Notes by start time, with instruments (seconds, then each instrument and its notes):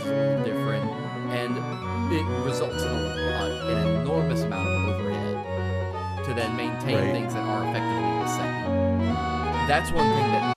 0.03 cello C#3, viola C#4, violin C#5 C#6
0.37 cello B2, viola B3, violin B4 B5
0.48 cello C#3, viola C#4, violin C#5 C#6
0.82 cello A2, viola A3, violin A4 A5
0.93 cello B2, viola D3, violin F#4 B5
1.04 viola F#3
1.16 viola B3
1.26 viola D4, violin C#6
1.37 viola B3, violin D6
1.49 viola F#3
1.61 viola D3
1.72 viola F#3, violin E6
1.82 cello F#2, viola F#3, violin A#4 D6
1.94 viola A#3
2.06 viola C#4
2.16 viola E4, violin C#6
2.27 cello B2, viola F#3, violin B4 D6
2.38 viola B3
2.49 viola D4, violin E6
2.61 viola F#4
2.71 cello D#2, viola D#4, violin B4 F#6
2.83 viola F#4, violin D#5
2.94 viola D#4, violin B4 F#6
3.05 viola F#4, violin D#5
3.17 cello D#2, viola D#4, violin B4 G#6
3.27 viola F#4, violin D#5
3.39 viola D#4, violin B4 F#6
3.50 viola F#4, violin D#5
3.62 cello E2, viola E4, violin C#5 E6
3.73 viola G#4, violin E5
3.85 viola E4, violin C#5 C#6
3.95 viola G#4, violin E5
4.07 cello E2, viola E4, violin C#5
4.17 viola G#4, violin E5
4.30 viola E4, violin C#5
4.41 viola G#4, violin E5
4.52 cello F#2, viola C#4, violin A#4 D#6
4.64 viola F#4, violin C#5
4.75 viola C#4, violin A#4
4.87 viola F#4, violin C#5 C#6
4.99 cello G#2, viola G#4, violin B4 B5
5.10 viola F#4, violin G#4
5.22 viola G#4, violin B4
5.34 viola F#4, violin G#4 G#5
5.45 cello F#2, viola A#4, violin C#5 A#5
5.57 viola F#4, violin A#4
5.69 viola A#4, violin C#5
5.81 viola F#4, violin A#4
5.93 cello F#2, violin A4 A5, viola D#5
6.17 violin G#4 G#5, viola C#5
6.40 cello B2, viola D#4, violin F#4 F#5
6.63 violin D#4 D#5
6.85 violin C#4 C#5, viola F4
7.21 violin F4 F5
7.31 cello A#2, viola E4, violin F#4 F#5
7.64 violin G#4 G#5
7.76 viola E4, violin A#4 A#5
7.98 violin G#4 G#5
8.21 cello B2, viola D#4, violin F#4 F#5
8.43 violin D#4 D#5
8.65 cello F#2, viola A#3, violin C#4 C#5
8.99 violin E4 E5
9.10 cello D#2, viola B3, violin F#4 F#5
9.44 violin G#4 G#5
9.53 violin A#4 A#5
9.97 cello A2, viola A3, violin A4 A5
10.11 viola F#3
10.20 viola A3, violin G#4 G#5
10.32 viola F#3
10.42 cello B2, viola B3, violin F#4 F#5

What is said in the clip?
is a little different, and it results in a uh, an enormous amount of overhead to then maintain Right. things that are effectively the same. That's one thing that